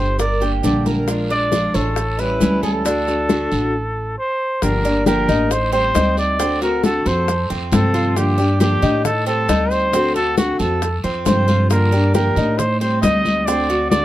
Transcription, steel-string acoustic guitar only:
0.00 0.19 A3 soft
0.00 0.18 D4 soft
0.00 0.18 G4 medium
0.19 muted steel-string acoustic guitar stroke medium
0.41 0.63 A#3 soft
0.41 0.63 D4 soft
0.41 0.62 G4 medium
0.63 1.07 D3 medium
0.63 1.07 G3 medium
0.63 1.07 A#3 medium
0.63 1.07 D4 medium
0.63 1.08 G4 medium
1.08 1.29 F3 medium
1.08 1.29 G#3 medium
1.08 1.30 D4 medium
1.08 1.29 F4 medium
1.30 1.52 G#3 soft
1.30 1.52 D4 soft
1.30 1.51 F4 soft
1.53 1.74 F3 medium
1.53 1.74 G#3 medium
1.53 1.74 D4 medium
1.53 1.73 F4 medium
1.74 1.96 G#3 soft
1.74 1.96 D4 soft
1.74 1.96 F4 medium
1.97 muted steel-string acoustic guitar stroke medium
2.19 2.40 G3 soft
2.19 2.41 C#4 soft
2.19 2.40 E4 soft
2.41 2.84 E3 medium
2.41 2.85 G3 medium
2.41 2.85 C#4 medium
2.41 2.85 E4 medium
2.85 3.06 D3 medium
2.85 3.07 A3 medium
2.85 3.07 D4 medium
2.85 3.06 F#4 medium
3.07 3.28 A3 soft
3.07 3.29 D4 soft
3.07 3.29 F#4 soft
3.29 3.51 D3 medium
3.29 3.51 A3 medium
3.29 3.51 D4 medium
3.29 3.50 F#4 medium
3.51 3.73 A3 soft
3.51 3.73 D4 soft
3.51 3.73 F#4 soft
4.62 4.83 D3 medium
4.62 4.84 F3 medium
4.62 4.84 A#3 medium
4.62 4.84 D4 medium
4.62 4.83 G4 medium
4.84 5.06 A#3 soft
4.84 5.06 D4 soft
4.84 5.06 G4 soft
5.06 5.28 D3 medium
5.06 5.28 F3 medium
5.06 5.28 A#3 medium
5.06 5.28 D4 medium
5.06 5.28 G4 medium
5.29 5.50 A#3 soft
5.29 5.51 D4 soft
5.29 5.50 G4 soft
5.51 muted steel-string acoustic guitar stroke medium
5.73 5.95 G3 soft
5.73 5.94 C4 soft
5.96 6.39 G3 medium
5.96 6.39 C4 medium
6.39 6.61 D3 medium
6.39 6.61 A3 medium
6.39 6.61 C4 medium
6.39 6.61 F#4 medium
6.62 6.84 A3 soft
6.62 6.83 C4 soft
6.62 6.83 F#4 medium
6.84 7.05 D3 medium
6.84 7.06 A3 medium
6.84 7.05 C4 medium
6.84 7.05 F#4 medium
7.06 7.28 A3 soft
7.06 7.27 C4 soft
7.06 7.27 F#4 medium
7.28 muted steel-string acoustic guitar stroke medium
7.50 7.72 A3 soft
7.50 7.72 C4 soft
7.50 7.71 F4 soft
7.72 8.16 C3 medium
7.72 8.16 F3 medium
7.72 8.16 A3 medium
7.72 8.16 C4 medium
7.72 8.16 F4 medium
8.16 8.38 D3 medium
8.16 8.38 F3 medium
8.16 8.38 A#3 medium
8.16 8.38 D4 medium
8.16 8.38 G4 medium
8.39 8.60 A#3 soft
8.39 8.60 D4 medium
8.39 8.60 G4 medium
8.61 8.82 D3 medium
8.61 8.82 F3 medium
8.61 8.82 A#3 medium
8.61 8.82 D4 medium
8.61 8.81 G4 medium
8.83 9.05 A#3 soft
8.83 9.04 D4 medium
8.83 9.04 G4 medium
9.05 muted steel-string acoustic guitar stroke medium
9.27 9.48 G3 soft
9.27 9.48 C4 medium
9.49 9.92 G3 medium
9.49 9.93 C4 medium
9.93 10.14 D3 medium
9.93 10.15 A3 medium
9.93 10.15 C4 medium
9.93 10.14 F#4 medium
10.15 10.37 A3 soft
10.15 10.37 C4 soft
10.15 10.37 F#4 medium
10.37 10.59 D3 medium
10.37 10.59 A3 medium
10.37 10.59 C4 medium
10.37 10.59 F#4 medium
10.60 10.82 A3 soft
10.60 10.82 C4 soft
10.60 10.81 F#4 medium
10.82 muted steel-string acoustic guitar stroke medium
11.04 11.26 A3 soft
11.04 11.26 C4 soft
11.04 11.25 F4 medium
11.27 11.70 C3 medium
11.27 11.70 F3 medium
11.27 11.70 A3 medium
11.27 11.70 C4 medium
11.27 11.70 F4 medium
11.71 11.92 D3 medium
11.71 11.92 F3 medium
11.71 11.92 A#3 medium
11.71 11.92 D4 medium
11.71 11.91 G4 medium
11.93 12.14 A#3 soft
11.93 12.14 D4 soft
11.93 12.14 G4 medium
12.15 12.36 D3 medium
12.15 12.36 F3 medium
12.15 12.36 A#3 medium
12.15 12.36 D4 medium
12.15 12.36 G4 medium
12.37 12.59 A#3 soft
12.37 12.59 D4 soft
12.37 12.58 G4 medium
12.59 muted steel-string acoustic guitar stroke medium
12.81 13.02 G3 soft
12.81 13.02 C4 medium
13.03 13.47 G3 medium
13.03 13.47 C4 medium
13.47 13.69 D3 medium
13.47 13.69 A3 medium
13.47 13.69 C4 medium
13.47 13.68 F#4 medium
13.69 13.91 A3 soft
13.69 13.91 C4 soft
13.69 13.90 F#4 medium
13.92 14.04 D3 medium
13.92 14.04 A3 medium
13.92 14.04 C4 medium
13.92 14.04 F#4 medium

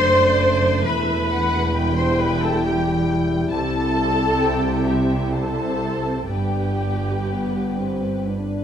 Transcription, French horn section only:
0.00 1.75 A3 medium
0.00 0.81 D4 medium
0.84 6.11 E4 medium
1.75 6.11 G3 medium
6.28 7.17 B3 medium
6.28 7.17 D4 medium
7.29 7.75 B3 medium
7.77 8.28 C4 medium
8.27 8.63 D4 medium

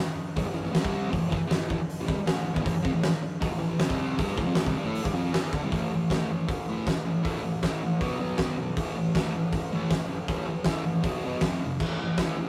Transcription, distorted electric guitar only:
0.15 muted distorted electric guitar stroke medium
0.36 0.45 B2 loud
0.36 0.45 F#3 loud
0.46 0.53 A2 medium
0.46 0.53 E3 medium
0.54 0.63 A2 medium
0.54 0.63 E3 medium
0.64 0.70 A2 medium
0.64 0.71 E3 medium
0.71 0.80 A2 medium
0.71 0.81 E3 loud
0.80 1.10 C3 medium
0.80 1.10 G3 loud
0.80 1.12 C4 loud
1.11 1.27 A2 medium
1.11 1.27 E3 medium
1.29 1.37 A2 medium
1.29 1.40 E3 loud
1.38 muted distorted electric guitar stroke medium
1.47 1.56 C3 loud
1.47 1.57 G3 loud
1.57 1.67 A2 medium
1.57 1.67 E3 medium
1.68 1.77 A2 medium
1.68 1.78 E3 loud
1.78 muted distorted electric guitar stroke medium
2.00 2.06 A2 medium
2.00 2.08 E3 medium
2.07 2.16 C3 loud
2.07 2.17 G3 loud
2.17 muted distorted electric guitar stroke medium
2.26 2.42 A2 medium
2.26 2.42 E3 medium
2.45 2.54 A2 medium
2.45 2.53 E3 medium
2.54 2.61 E3 medium
2.54 2.64 B3 loud
2.62 2.73 A2 loud
2.62 2.74 E3 loud
2.74 muted distorted electric guitar stroke medium
2.82 2.93 F3 medium
2.82 2.93 C4 loud
2.93 3.09 A2 medium
2.93 3.09 E3 medium
3.22 muted distorted electric guitar stroke medium
3.41 3.50 B2 loud
3.41 3.50 F#3 loud
3.50 3.58 A2 medium
3.50 3.58 E3 medium
3.59 3.68 A2 medium
3.59 3.68 E3 medium
3.69 3.78 A2 medium
3.69 3.78 E3 medium
3.79 3.85 A2 loud
3.79 3.86 E3 loud
3.85 4.16 C3 loud
3.85 4.16 G3 loud
3.85 4.17 C4 loud
4.18 4.36 G3 loud
4.18 4.37 D4 loud
4.18 4.37 G4 loud
4.35 4.46 A2 medium
4.35 4.46 E3 medium
4.46 4.56 F3 loud
4.46 4.56 C4 loud
4.56 4.66 A2 medium
4.56 4.66 E3 loud
4.66 4.75 C3 medium
4.66 4.76 G3 medium
4.77 4.85 G3 loud
4.77 4.85 D4 loud
4.85 5.03 A3 loud
4.85 5.04 E4 medium
4.85 5.05 A4 loud
5.03 5.13 G3 medium
5.03 5.13 D4 loud
5.13 5.32 F3 medium
5.13 5.33 C4 loud
5.13 5.33 F4 medium
5.32 5.51 E3 loud
5.32 5.52 B3 loud
5.32 5.52 E4 loud
5.54 5.62 D3 medium
5.54 5.63 A3 loud
5.63 5.71 C3 loud
5.63 5.72 G3 medium
5.71 5.89 A2 medium
5.71 5.90 E3 medium
5.71 5.90 A3 medium
5.94 6.09 A2 medium
5.94 6.09 E3 medium
6.11 6.28 A2 medium
6.11 6.28 E3 medium
6.11 6.29 A3 loud
6.32 6.47 A2 medium
6.32 6.47 E3 medium
6.48 6.65 A2 medium
6.48 6.65 E3 medium
6.69 6.86 A2 medium
6.69 6.86 E3 medium
6.69 6.86 A3 medium
6.88 7.04 A2 medium
6.88 7.03 E3 medium
7.05 7.21 A2 medium
7.05 7.21 E3 medium
7.22 7.41 A2 medium
7.22 7.41 E3 medium
7.22 7.42 A3 loud
7.42 7.60 A2 medium
7.42 7.60 E3 medium
7.62 7.80 A2 medium
7.62 7.81 E3 medium
7.62 7.81 A3 loud
7.83 8.00 A2 medium
7.83 8.00 E3 medium
8.01 8.18 B2 medium
8.01 8.19 F#3 medium
8.01 8.19 B3 loud
8.20 8.37 B2 medium
8.20 8.38 F#3 loud
8.20 8.38 B3 medium
8.39 8.57 B2 medium
8.39 8.56 F#3 loud
8.39 8.57 B3 loud
8.58 8.75 B2 medium
8.58 8.75 F#3 medium
8.77 8.95 A2 medium
8.77 8.94 E3 loud
8.77 8.95 A3 loud
8.96 9.13 A2 medium
8.96 9.13 E3 medium
9.14 9.32 A2 medium
9.14 9.33 E3 medium
9.14 9.33 A3 loud
9.35 9.51 A2 medium
9.35 9.51 E3 medium
9.53 9.70 A2 medium
9.53 9.71 E3 medium
9.72 9.90 A2 medium
9.72 9.90 E3 loud
9.72 9.91 A3 loud
9.91 10.07 A2 medium
9.91 10.08 E3 medium
10.08 10.26 A2 medium
10.08 10.26 E3 medium
10.28 10.45 A2 medium
10.28 10.45 E3 loud
10.28 10.47 A3 loud
10.46 10.63 A2 medium
10.46 10.64 E3 medium
10.64 10.83 A2 medium
10.64 10.83 E3 medium
10.64 10.84 A3 loud
10.84 11.02 A2 medium
10.84 11.02 E3 medium
11.02 11.21 B2 medium
11.02 11.22 F#3 loud
11.02 11.23 B3 loud
11.24 11.41 B2 medium
11.24 11.42 F#3 medium
11.24 11.42 B3 loud
11.44 11.61 F2 medium
11.44 11.61 C3 medium
11.44 11.61 F3 loud
11.64 11.80 F2 medium
11.64 11.80 C3 medium
11.80 11.98 A2 medium
11.80 11.98 E3 loud
11.80 11.99 A3 loud
12.02 12.17 A2 medium
12.02 12.17 E3 medium
12.18 12.36 A2 medium
12.18 12.37 E3 medium
12.18 12.37 A3 loud
12.39 12.48 A2 medium
12.39 12.48 E3 medium

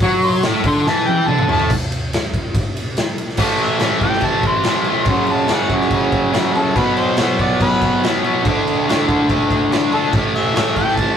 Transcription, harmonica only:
0.24 0.44 C6 loud
0.67 0.87 C6 loud
0.87 1.09 A5 loud
1.07 1.29 G5 loud
1.27 1.48 A5 medium
1.52 1.71 A5 loud
3.62 4.02 E5 medium
4.03 4.27 G5 loud
4.25 4.45 A5 loud
4.47 5.07 C6 loud
5.09 5.33 C6 medium
5.32 5.56 A5 loud
5.55 5.73 F#5 loud
6.56 6.79 A4 loud
6.78 6.97 B4 loud
6.97 7.38 C5 medium
7.41 7.61 D5 medium
7.62 8.02 B4 loud
9.94 10.13 A4 loud
10.36 10.76 E5 medium
10.78 10.97 G5 loud
10.96 11.16 A5 loud

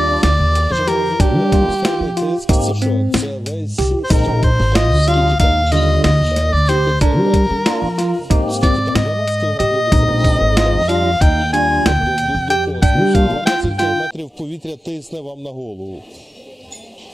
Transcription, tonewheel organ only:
0.00 0.29 G3 medium
0.00 0.29 D4 soft
0.00 0.29 F4 medium
1.52 1.75 A#3 medium
1.52 1.75 D4 medium
1.52 1.75 F4 medium
2.49 2.72 A#3 medium
2.49 2.72 C4 medium
2.49 2.72 G4 medium
4.11 4.33 G#3 medium
4.11 4.33 C4 medium
4.11 4.34 D#4 medium
5.07 5.30 G3 medium
5.07 5.30 D4 medium
5.07 5.30 F4 medium
5.72 6.11 D3 medium
5.72 6.11 G3 medium
5.72 6.11 F4 medium
7.65 7.88 A#3 medium
7.65 7.88 D4 medium
7.65 7.89 F4 medium
8.30 8.75 A#3 medium
8.30 8.76 C4 medium
8.30 8.76 G4 medium
9.92 10.82 G#3 medium
9.92 10.83 C4 medium
9.92 10.83 D#4 medium
10.88 11.11 G3 medium
10.88 11.11 D4 medium
10.88 11.12 F4 medium
11.53 11.92 G3 medium
11.53 11.92 D4 medium
11.53 11.93 F4 medium
13.14 13.37 A#3 medium
13.14 13.38 D4 medium
13.14 13.38 F4 medium

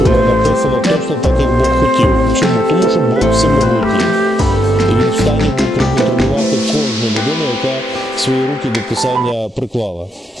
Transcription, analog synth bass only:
0.06 0.53 A1 loud
0.67 0.74 B1 soft
1.24 1.86 B1 loud
2.03 2.34 A1 loud
3.22 3.69 A1 loud
3.83 3.90 G1 soft
4.40 5.01 G1 loud
5.19 5.50 A1 medium
5.59 5.67 C2 soft
5.80 5.94 C2 medium
6.19 6.33 G1 loud

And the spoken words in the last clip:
Воно написано точно так, як Бог хотів. Чому? Тому що Бог всемогутній. І він в стані був проконтролювати кожну людину, яка свої руки до писання приклала.